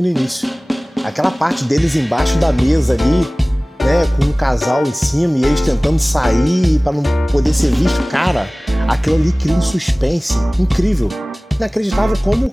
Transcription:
0.16 snare
0.43 snare
0.70 snare
0.97 snare
1.24 snare
1.51 snare
1.77 kick, crash
2.18 sub bass A1, grand piano C4 E4 A4, closed hi-hat
2.41 closed hi-hat
2.58 sub bass C2, kick, cross-stick, closed hi-hat
2.99 sub bass A1, grand piano C4 E4 A4, closed hi-hat
3.22 cross-stick, closed hi-hat
3.39 sub bass G1, kick, closed hi-hat
3.80 sub bass A#1, grand piano D4 G4 A#4, closed hi-hat
4.03 sub bass A1, closed hi-hat
4.21 sub bass G1, kick, cross-stick, closed hi-hat
4.61 grand piano D4 G4 A#4, closed hi-hat
4.85 grand piano G4 A#4, closed hi-hat
5.02 kick, closed hi-hat
5.42 sub bass F1, grand piano C4 F4 A4, closed hi-hat
5.66 closed hi-hat
5.83 sub bass A1, kick, cross-stick, closed hi-hat
6.23 sub bass A1, grand piano C4 F4 A4, closed hi-hat
6.46 closed hi-hat
6.64 sub bass A#1, kick, closed hi-hat
7.04 sub bass D2, grand piano D4 F4 A#4, closed hi-hat
7.28 sub bass A1, closed hi-hat
7.46 sub bass A#1, kick, snare
7.59 snare
7.73 snare
7.85 grand piano D4 F4 A#4, snare
8.00 snare
8.10 grand piano F4 A#4
8.14 snare
8.27 kick, crash
8.67 sub bass A1, clean electric guitar A3 C4 E4 A4, closed hi-hat
8.90 closed hi-hat
9.08 sub bass C2, kick, cross-stick, closed hi-hat
9.48 sub bass A1, clean electric guitar A3 C4 E4 A4, closed hi-hat
9.71 muted clean electric guitar stroke, closed hi-hat
9.88 sub bass G1, kick, closed hi-hat
10.29 sub bass A#1, clean electric guitar A#3 D4 G4 A#4, closed hi-hat
10.53 sub bass A1, muted clean electric guitar stroke, closed hi-hat
10.70 sub bass G1, kick, cross-stick, closed hi-hat
11.10 clean electric guitar A#3 D4 G4 A#4, closed hi-hat
11.34 closed hi-hat
11.51 kick, closed hi-hat
11.91 sub bass F1, clean electric guitar A3 C4 F4 A4, closed hi-hat
12.15 closed hi-hat
12.32 sub bass A1, kick, cross-stick, closed hi-hat

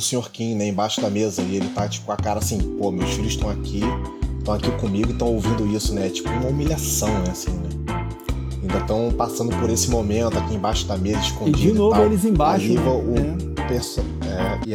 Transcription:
0.98 snare
1.38 snare
1.61 snare
1.78 mid tom
2.19 floor tom
2.42 floor tom
2.57 tine electric piano B3 D4, kick, closed hi-hat
2.62 tine electric piano E4 G4
2.83 closed hi-hat
3.01 fingered electric bass C2, clean electric guitar C3 B3 E4 G4 B4, closed hi-hat
3.23 closed hi-hat
3.41 fingered electric bass C2, clean electric guitar C3, kick, cross-stick, closed hi-hat
3.64 closed hi-hat
3.81 fingered electric bass B1, clean electric guitar B2 B3 E4 G4 B4, closed hi-hat
4.04 muted clean electric guitar stroke, closed hi-hat
4.22 fingered electric bass C2, clean electric guitar C3, kick, closed hi-hat
4.45 closed hi-hat
4.63 fingered electric bass G1, clean electric guitar G2 B3 E4 G4 B4, closed hi-hat
4.85 cross-stick, closed hi-hat
5.04 fingered electric bass B1, clean electric guitar B2, kick, cross-stick, closed hi-hat
5.26 closed hi-hat
5.44 fingered electric bass A1, clean electric guitar A2 B3 E4 G4 B4, closed hi-hat
5.83 tine electric piano C4 E4, kick, closed hi-hat
5.87 tine electric piano F4 A4
6.09 closed hi-hat
6.25 fingered electric bass D2, clean electric guitar D3 A3 C4 F4 A4, closed hi-hat
6.49 closed hi-hat
6.66 fingered electric bass D2, clean electric guitar D3, kick, cross-stick, closed hi-hat
6.89 closed hi-hat
7.06 fingered electric bass C2, clean electric guitar C3 A3 C4 F4 A4, closed hi-hat
7.29 muted clean electric guitar stroke
7.47 fingered electric bass D2, clean electric guitar D3, kick, closed hi-hat
7.71 closed hi-hat
7.88 fingered electric bass A1, clean electric guitar A2 A3 C4 F4 A4, closed hi-hat
8.11 closed hi-hat
8.29 fingered electric bass C2, clean electric guitar C3, kick, cross-stick, closed hi-hat
8.51 closed hi-hat
8.69 fingered electric bass C2, clean electric guitar C3 A3 C4 F4 A4, closed hi-hat
9.08 tine electric piano C4 E4 G4, kick, closed hi-hat
9.14 tine electric piano A4
9.34 closed hi-hat
9.51 fingered electric bass F2, clean electric guitar F3 A3 C4 E4 A4, closed hi-hat
9.91 fingered electric bass F2, clean electric guitar F3, kick, cross-stick, closed hi-hat
10.14 closed hi-hat
10.32 fingered electric bass E2, clean electric guitar E3 A3 C4 E4 A4, closed hi-hat
10.55 muted clean electric guitar stroke
10.73 fingered electric bass F2, clean electric guitar F3, kick, closed hi-hat
10.96 closed hi-hat
11.13 fingered electric bass C2, clean electric guitar C3 A3 C4 E4 A4, closed hi-hat
11.54 fingered electric bass E2, clean electric guitar E3, kick, cross-stick, closed hi-hat
11.76 closed hi-hat
11.95 fingered electric bass E2, clean electric guitar E3 A3 C4 E4 A4, closed hi-hat
12.18 closed hi-hat
12.33 tine electric piano D4 F4, kick, closed hi-hat
12.37 tine electric piano G4 A#4
12.59 closed hi-hat
12.76 fingered electric bass D#2, clean electric guitar D#3 F3 A#3 D4 G4, closed hi-hat
13.17 fingered electric bass D#2, clean electric guitar D#3, kick, cross-stick, closed hi-hat
13.39 closed hi-hat
13.57 fingered electric bass D2, clean electric guitar D3 F3 A#3 D4 G4, closed hi-hat
13.80 muted clean electric guitar stroke, closed hi-hat
13.98 fingered electric bass D#2, clean electric guitar D#3, kick, snare
14.21 snare
14.39 fingered electric bass A#1, clean electric guitar A#2 F3 A#3 D4 G4, tine electric piano A#5

